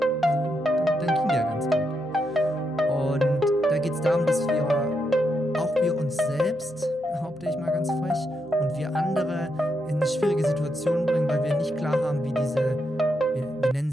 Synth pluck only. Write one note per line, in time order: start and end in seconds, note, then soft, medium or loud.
0.02 0.18 C5 medium
0.23 0.40 F5 medium
0.66 0.82 D#5 medium
0.87 1.04 D#5 loud
1.08 1.25 G5 medium
1.29 1.69 F5 medium
1.72 2.12 D#5 loud
2.15 2.31 G5 medium
2.36 2.76 D#5 medium
2.79 3.18 D#5 medium
3.21 3.38 C5 medium
3.42 3.59 G#4 loud
3.63 3.80 D5 medium
4.06 4.23 C5 medium
4.27 4.44 C5 loud
4.49 4.65 D#5 medium
4.70 5.10 D5 medium
5.12 5.52 C5 loud
5.55 5.72 D#5 medium
5.76 6.16 C5 medium
6.19 6.36 D#5 medium
6.40 6.80 C5 medium
6.82 6.99 C5 medium
7.03 7.20 F5 medium
7.46 7.63 D#5 medium
7.67 7.84 D#5 medium
7.89 8.06 G5 medium
8.10 8.50 F5 medium
8.52 8.92 D#5 loud
8.95 9.12 G5 medium
9.16 9.56 D#5 medium
9.59 9.99 D#5 medium
10.02 10.18 C5 medium
10.23 10.39 G#4 medium
10.44 10.61 D5 medium
10.87 11.03 C5 medium
11.08 11.25 C5 medium
11.29 11.46 D#5 medium
11.51 11.91 D5 medium
11.93 12.33 C5 loud
12.36 12.52 D#5 medium
12.57 12.97 C5 medium
12.99 13.16 D#5 medium
13.21 13.61 C5 medium
13.63 13.71 C5 medium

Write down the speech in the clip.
also dann, dann ging der ganz gut. Und da geht es darum, dass wir auch wir uns selbst, behaupte ich mal ganz frech, und wir andere in eine schwierige Situation bringen, weil wir nicht klar haben, wie diese, wir, wir nennen